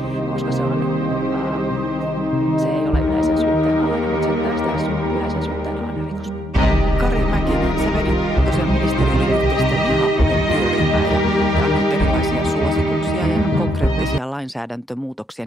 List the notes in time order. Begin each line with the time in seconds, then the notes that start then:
Already playing: C2 D#3 D#4 G4 C5 D#5
0.04 C4
0.19 A#3 C4
0.34 G3
0.49 C3
0.65 D#3
0.79 D#3
1.10 C3 C4
1.25 D#3
1.41 G3
1.56 G3
1.71 C3
1.86 C4
2.01 C4 D#4
2.17 G3
2.32 C3
2.47 D#3
2.62 D#3
2.91 D#2 D#3 D#4 G4 A#4 D#5, taiko
3.08 G3
3.23 A#3
3.39 A#3
3.54 D#3
3.69 D#4
3.83 A#3 D#4
3.99 A#3
4.14 D#3
4.30 G3
4.44 G3
4.75 D#3 G3
4.90 G3
5.05 A#3
5.21 A#3
5.36 D#3
5.51 D#4
5.66 D#4
5.81 A#3
5.96 D#3
6.11 G3
6.26 G3
6.56 C2 C3 D#3 G3 D#4 G4 D#5, taiko, impact
6.71 C2 D#3
6.86 C2 C3 G3
7.01 C2 D#3 G3
7.16 C2 C3
7.31 C2 D#3 C4
7.46 C2 C3 C4 F4 A#4
7.62 C2 D#3 G3
7.76 C2 C3 D#4
7.92 C2 D#3
8.07 C2 C3 D#3 F4
8.37 C2 C3 G4 C5, taiko
8.51 C2 D#3
8.67 C2 C3 G3 D#4
8.82 C2 D#3 G3
8.98 C2 C3 F4
9.13 C2 D#3 C4
9.27 C2 C3 C4 G4 D#5
9.43 C2 D#3 G3
9.58 C2 C3
9.73 C2 D#3
9.88 C2 C3 D#3
10.18 D#2 D#3 G3 D#4 G4 D#5, taiko
10.34 D#2 D#3 G3
10.48 D#2 D#3 A#3 F4
10.64 D#2 D#3 A#3
10.79 D#2 D#3 G4
10.94 D#2 D#3 D#4
11.09 D#2 D#3 D#4 A#4
11.24 D#2 D#3 A#3
11.40 D#2 D#3
11.55 D#2 D#3 G3
11.70 D#2 D#3 G3
12.00 D#2 D#3 D#4 G4, taiko
12.16 D#2 D#3 G3
12.30 D#2 D#3 A#3
12.46 D#2 D#3 A#3
12.61 D#2 D#3
12.75 D#2 D#3 D#4
12.91 D#2 D#3 D#4
13.06 D#2 D#3 A#3
13.21 D#2 D#3
13.36 D#2 D#3 G3, taiko high
13.52 D#2 D#3 G3, taiko mid
13.67 taiko low
13.82 C2 C3 D#3 G3 D#4 G4 D#5, taiko
13.97 C2 D#3
14.13 C2 C3 G3